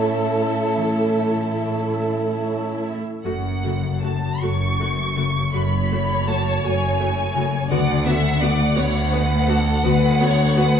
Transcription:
0.00 2.07 A2 soft
0.00 2.99 A2 soft
0.00 1.16 A3 soft
0.00 2.86 A3 soft
0.00 2.89 A3 soft
0.00 1.59 C#4 soft
0.00 2.85 C#4 soft
0.00 2.85 E4 soft
0.00 2.99 E4 soft
0.00 0.34 A4 soft
0.00 2.01 A4 soft
0.00 3.03 A4 soft
0.00 2.99 E5 soft
0.00 2.86 A5 soft
0.36 2.00 A4 soft
0.76 3.28 E3 soft
1.18 4.78 A3 soft
1.60 2.42 C#4 soft
2.01 2.83 A4 soft
2.43 6.33 C#4 soft
2.84 6.74 A4 soft
3.24 4.28 F#1 soft
3.24 4.28 F#2 medium
3.24 5.52 F#2 soft
3.24 3.33 A3 soft
3.24 3.33 F#4 soft
3.24 3.99 F#5 medium
3.63 5.15 C#3 soft
3.63 3.72 A3 soft
3.63 3.71 F#4 soft
4.03 4.11 A3 soft
4.03 4.11 F#4 soft
4.03 6.27 F#4 soft
4.03 4.42 A5 medium
4.41 5.40 F#1 medium
4.41 5.40 F#2 medium
4.41 4.49 A3 soft
4.41 4.49 F#4 soft
4.41 6.63 C#5 soft
4.41 5.54 C#6 medium
4.79 5.90 A3 soft
4.79 4.87 A3 soft
4.79 4.87 F#4 soft
5.16 7.34 C#3 soft
5.16 5.24 A3 soft
5.16 5.24 F#4 soft
5.53 6.52 F#1 medium
5.53 6.51 F#2 medium
5.53 7.74 F#2 soft
5.53 5.61 A3 soft
5.53 5.61 F#4 soft
5.53 7.67 C#5 medium
5.53 6.28 B5 medium
5.91 5.99 A3 soft
5.91 6.99 A3 soft
5.91 5.99 F#4 soft
6.27 6.35 A3 soft
6.27 6.35 F#4 soft
6.27 8.41 F#4 soft
6.27 6.64 A5 medium
6.63 7.59 F#1 medium
6.63 7.58 F#2 medium
6.63 6.72 A3 soft
6.63 6.72 F#4 soft
6.63 7.74 C#5 soft
6.63 7.71 G#5 medium
7.00 7.74 A3 soft
7.00 7.08 A3 soft
7.00 7.08 F#4 soft
7.34 7.74 C#3 soft
7.34 7.42 A3 medium
7.34 7.42 F#4 soft
7.70 8.65 D2 medium
7.70 9.83 D3 medium
7.70 7.79 B3 medium
7.70 7.79 F#4 medium
7.70 8.06 D5 medium
7.70 10.79 F#5 medium
8.06 8.14 B3 medium
8.06 9.48 D4 soft
8.06 8.14 F#4 medium
8.06 8.42 E5 medium
8.41 8.49 B3 medium
8.41 8.49 F#4 medium
8.41 10.55 F#4 soft
8.41 8.78 D5 medium
8.76 9.72 D2 medium
8.76 8.84 B3 medium
8.76 8.84 F#4 medium
8.76 10.79 B4 medium
8.76 9.13 C#5 medium
9.12 9.20 B3 medium
9.12 10.20 B3 soft
9.12 9.20 F#4 medium
9.12 9.49 B4 medium
9.48 9.56 B3 medium
9.48 10.79 D4 medium
9.48 9.56 F#4 medium
9.48 9.85 A4 medium
9.84 10.79 D2 medium
9.84 10.79 D3 medium
9.84 9.92 B3 medium
9.84 9.92 F#4 medium
9.84 10.21 B4 medium
10.20 10.28 B3 medium
10.20 10.79 B3 medium
10.20 10.28 F#4 medium
10.20 10.57 C#5 medium
10.56 10.64 B3 medium
10.56 10.64 F#4 medium
10.56 10.79 F#4 medium
10.56 10.79 B4 medium

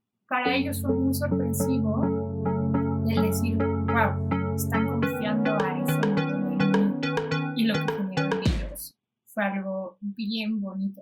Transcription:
0.45 4.99 F#2 medium
0.45 4.99 C#3 medium
0.45 0.64 F#3 medium
0.45 4.99 A3 medium
0.45 0.65 C#4 medium
0.45 0.65 A4 loud
0.88 1.07 F#3 medium
0.88 1.08 C#4 medium
0.88 1.08 A4 medium
1.31 1.50 F#3 medium
1.31 1.50 C#4 medium
1.31 1.50 A4 medium
1.60 1.79 F#3 medium
1.60 1.79 C#4 medium
1.60 1.79 A4 loud
2.03 2.22 F#3 medium
2.03 2.22 C#4 medium
2.03 2.22 A4 medium
2.45 2.64 F#3 medium
2.45 2.65 C#4 medium
2.45 2.65 A4 medium
2.74 2.93 F#3 medium
2.74 2.93 C#4 medium
2.74 2.93 A4 loud
3.17 3.36 F#3 medium
3.17 3.36 C#4 medium
3.17 3.36 A4 medium
3.60 3.79 F#3 medium
3.60 3.79 C#4 medium
3.60 3.79 A4 medium
3.88 4.07 F#3 medium
3.88 4.07 C#4 medium
3.88 4.08 A4 loud
4.31 4.50 F#3 medium
4.31 4.50 C#4 medium
4.31 4.50 A4 medium
4.74 4.93 F#3 medium
4.74 4.93 C#4 medium
4.74 4.93 A4 medium
5.02 5.22 D#3 medium
5.02 8.42 D#3 medium
5.02 8.42 B3 medium
5.02 8.42 C#4 medium
5.02 5.22 C#4 medium
5.02 5.22 B4 loud
5.45 5.64 D#3 medium
5.45 5.65 C#4 medium
5.45 5.65 B4 medium
5.60 cross-stick medium
5.88 6.07 D#3 medium
5.88 6.07 C#4 medium
5.88 6.08 B4 medium
6.03 cross-stick medium
6.17 6.36 D#3 medium
6.17 6.36 C#4 medium
6.17 6.36 B4 loud
6.60 6.79 D#3 medium
6.60 6.79 C#4 medium
6.60 6.79 B4 medium
6.74 cross-stick medium
7.03 7.22 D#3 medium
7.03 7.22 C#4 medium
7.03 7.22 B4 medium
7.17 cross-stick loud
7.31 7.50 D#3 medium
7.31 7.50 C#4 medium
7.31 7.50 B4 loud
7.74 7.93 D#3 medium
7.74 7.93 C#4 medium
7.74 7.93 B4 medium
7.88 cross-stick medium
8.17 8.36 D#3 medium
8.17 8.36 C#4 medium
8.17 8.36 B4 medium
8.32 cross-stick medium
8.46 kick loud
8.46 snare medium

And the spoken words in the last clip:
para ellos fue muy sorpresivo el decir, wow, están confiando a ese nivel en mí. Y lo que generó en ellos fue algo bien bonito.